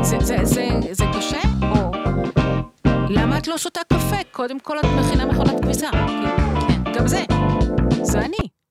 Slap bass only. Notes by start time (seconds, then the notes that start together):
Already playing: F1
0.38 A#1
0.69 A#1
0.99 F1
1.30 muted slap bass stroke
1.44 C2
1.75 A#1
2.05 F#1
2.37 F1
2.85 F1
3.16 F1
3.91 F1
4.83 G1
5.32 B1
5.62 B1
5.93 G1
6.25 muted slap bass stroke
6.38 D2
6.68 B1
6.99 G#1
7.29 G1
7.78 B1
8.08 B1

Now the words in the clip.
זה, זה, זה, זה קשה, או למה את לא שותה קפה? קודם כל את מכינה מכונת כביסה. כאילו, כן. גם זה. זה אני.